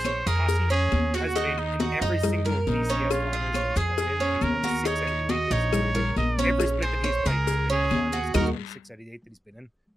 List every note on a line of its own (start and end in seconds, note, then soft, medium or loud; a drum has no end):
0.00 0.20 A#1 medium
0.00 0.29 C5 loud
0.04 0.26 C#5 medium
0.04 cowbell medium
0.04 high conga medium
0.04 short guiro medium
0.04 claves medium
0.04 maracas soft
0.26 0.88 F2 loud
0.26 0.69 G#4 medium
0.26 0.71 A#4 loud
0.26 cowbell medium
0.26 high conga soft
0.26 short guiro medium
0.26 maracas medium
0.48 cowbell loud
0.48 high conga soft
0.48 long guiro medium
0.48 maracas loud
0.70 1.13 C#4 medium
0.70 1.17 G#4 loud
0.70 high conga soft
0.70 maracas soft
0.92 1.95 D#2 medium
0.92 cowbell medium
0.92 high conga medium
0.92 short guiro medium
0.92 claves medium
0.92 maracas soft
1.14 1.35 F#4 medium
1.14 1.60 F#4 loud
1.14 cowbell medium
1.14 short guiro medium
1.14 maracas medium
1.36 1.78 D#4 medium
1.36 cowbell loud
1.36 high conga soft
1.36 long guiro medium
1.36 maracas medium
1.58 2.46 D#4 medium
1.58 high conga soft
1.58 claves medium
1.58 maracas soft
1.79 2.01 F#4 medium
1.79 cowbell medium
1.79 high conga loud
1.79 short guiro medium
1.79 maracas soft
2.01 2.63 F#2 loud
2.01 2.44 D#4 medium
2.01 cowbell medium
2.01 high conga soft
2.01 short guiro medium
2.01 maracas medium
2.23 cowbell loud
2.23 high conga soft
2.23 low conga medium
2.23 long guiro medium
2.23 claves medium
2.23 maracas medium
2.45 2.88 A#4 medium
2.45 cowbell medium
2.45 high conga soft
2.45 low conga medium
2.45 maracas soft
2.67 3.70 A#1 medium
2.67 3.13 D#4 medium
2.67 cowbell medium
2.67 high conga medium
2.67 short guiro medium
2.67 maracas soft
2.89 3.32 C#4 medium
2.89 short guiro medium
2.89 maracas medium
3.10 3.78 F4 medium
3.10 cowbell loud
3.10 high conga soft
3.10 long guiro medium
3.10 claves medium
3.10 maracas medium
3.32 3.54 G#4 medium
3.32 high conga soft
3.32 maracas soft
3.54 3.76 C#5 medium
3.54 cowbell medium
3.54 high conga medium
3.54 short guiro medium
3.54 claves medium
3.54 maracas soft
3.76 4.38 F2 medium
3.76 4.19 G#4 medium
3.76 4.44 G#4 loud
3.76 cowbell medium
3.76 high conga soft
3.76 short guiro medium
3.76 maracas medium
3.98 cowbell loud
3.98 high conga soft
3.98 long guiro medium
3.98 maracas medium
4.20 4.62 C#4 medium
4.20 high conga soft
4.20 maracas soft
4.41 5.45 D#2 medium
4.41 4.86 A#4 loud
4.41 cowbell medium
4.41 high conga medium
4.41 short guiro medium
4.41 claves medium
4.41 maracas soft
4.63 4.85 F#4 medium
4.63 cowbell medium
4.63 high conga medium
4.63 short guiro medium
4.63 maracas medium
4.85 5.28 D#4 medium
4.85 5.32 C#5 loud
4.85 cowbell loud
4.85 long guiro medium
4.85 maracas medium
5.07 high conga soft
5.07 claves medium
5.07 maracas soft
5.29 5.51 F#4 medium
5.29 5.54 D#5 loud
5.29 cowbell medium
5.29 high conga loud
5.29 short guiro medium
5.29 maracas soft
5.50 6.12 A#1 loud
5.50 5.93 D#4 medium
5.50 6.17 C#5 loud
5.50 cowbell medium
5.50 high conga soft
5.50 short guiro medium
5.50 maracas medium
5.73 cowbell loud
5.73 high conga soft
5.73 low conga medium
5.73 long guiro medium
5.73 claves medium
5.73 maracas medium
5.94 6.37 A#4 medium
5.94 cowbell medium
5.94 high conga soft
5.94 low conga medium
5.94 maracas soft
6.16 7.19 A#1 medium
6.16 6.48 D#5 medium
6.16 cowbell medium
6.16 high conga medium
6.16 short guiro medium
6.16 maracas soft
6.38 6.81 C#4 medium
6.38 high conga medium
6.38 short guiro medium
6.38 maracas medium
6.60 cowbell loud
6.60 high conga soft
6.60 long guiro medium
6.60 claves medium
6.60 maracas medium
6.82 7.03 G#4 medium
6.82 7.29 C5 loud
6.82 high conga soft
6.82 maracas soft
7.04 7.25 C#5 medium
7.04 cowbell medium
7.04 high conga medium
7.04 short guiro medium
7.04 claves medium
7.04 maracas soft
7.25 7.87 C#2 medium
7.25 7.68 G#4 medium
7.25 7.70 A#4 loud
7.25 cowbell medium
7.25 high conga soft
7.25 short guiro medium
7.25 maracas medium
7.47 cowbell loud
7.47 high conga soft
7.47 maracas medium
7.69 8.12 C#4 medium
7.69 8.32 G#4 loud
7.69 high conga soft
7.69 maracas soft
7.91 8.32 D#2 medium
7.91 cowbell medium
7.91 high conga medium
7.91 short guiro medium
7.91 claves medium
7.91 maracas soft
8.12 8.33 F#4 medium
8.12 cowbell medium
8.12 short guiro medium
8.12 maracas medium
8.34 8.51 D#2 loud
8.34 8.48 D#4 loud
8.34 8.49 F#4 medium
8.34 8.48 A#4 medium
8.34 8.45 A#4 medium
8.34 cowbell loud
8.34 low conga loud
8.34 long guiro loud
8.34 claves loud
8.34 maracas medium